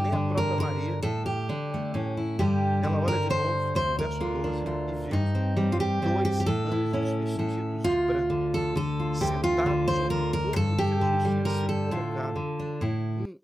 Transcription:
0.00 1.01 G2 medium
0.00 0.11 D3 medium
0.00 0.12 D4 soft
0.00 0.35 G4 loud
0.12 0.57 D3 medium
0.12 1.01 D4 soft
0.37 0.59 A#4 medium
0.58 1.01 D3 medium
0.58 1.02 A#4 loud
1.02 1.49 A2 medium
1.02 1.25 A4 medium
1.26 2.17 G4 medium
1.49 1.95 D3 medium
1.49 1.92 D4 soft
1.74 1.93 A3 soft
1.94 2.40 A2 medium
1.94 2.37 C#4 soft
2.17 2.40 E4 soft
2.39 3.73 G2 medium
2.39 2.82 D3 soft
2.39 2.83 G3 soft
2.39 3.53 G4 medium
2.83 3.29 D3 medium
2.83 3.76 G3 soft
3.08 3.30 A#4 medium
3.30 3.73 D3 medium
3.30 3.75 C5 loud
3.75 4.65 D2 medium
3.75 3.98 C5 medium
3.99 5.12 A#4 medium
4.20 5.11 D3 medium
4.20 4.65 F4 soft
4.44 5.09 D4 soft
4.66 5.11 D2 medium
4.66 5.09 F4 soft
5.11 6.01 G2 medium
5.11 5.72 D#4 medium
5.35 5.56 C4 soft
5.57 6.45 G3 medium
5.57 6.01 C4 soft
5.72 5.80 F4 medium
5.80 6.24 G4 medium
6.02 6.45 G2 medium
6.02 6.45 C4 soft
6.25 6.39 G4 medium
6.40 6.47 G4 medium
6.46 7.37 A2 medium
6.46 7.38 A4 medium
6.71 6.93 E4 soft
6.93 7.82 C#4 medium
6.93 7.82 E4 soft
7.39 7.84 A2 medium
7.39 7.82 A4 soft
7.84 9.20 D2 medium
7.84 8.75 F4 loud
8.30 8.74 D3 medium
8.54 8.76 A4 medium
8.75 9.65 D3 medium
8.75 9.21 A4 medium
9.00 9.19 F4 soft
9.21 10.56 D2 medium
9.21 9.43 G4 medium
9.44 10.34 F4 medium
9.66 10.10 D3 medium
9.88 10.10 C5 medium
10.10 11.00 D3 medium
10.10 10.32 A#4 medium
10.33 10.56 A#4 medium
10.56 11.89 G2 medium
10.56 11.24 A4 loud
10.78 11.92 G4 medium
11.01 11.45 D3 medium
11.25 11.92 G3 soft
11.45 12.34 D3 medium
11.45 11.68 A#4 medium
11.69 12.82 A4 medium
11.91 12.37 A2 medium
11.91 12.80 F4 medium
12.36 12.82 D3 medium
12.59 12.80 D4 soft
12.81 13.25 A2 medium
12.81 13.25 E4 soft

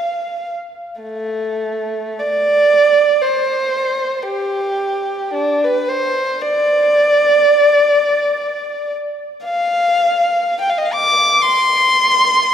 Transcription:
0.00 0.50 F5 medium
1.01 2.17 A3 medium
2.19 3.22 D5 medium
3.21 4.24 C5 medium
4.23 5.35 G4 medium
5.34 5.63 D4 medium
5.64 5.91 B4 medium
5.88 6.41 C5 medium
6.42 8.92 D5 medium
9.44 10.56 F5 medium
10.61 10.69 G5 medium
10.70 10.77 F5 medium
10.78 10.86 D#5 medium
10.85 10.93 F5 medium
10.94 11.44 D6 medium
11.42 12.53 C6 medium

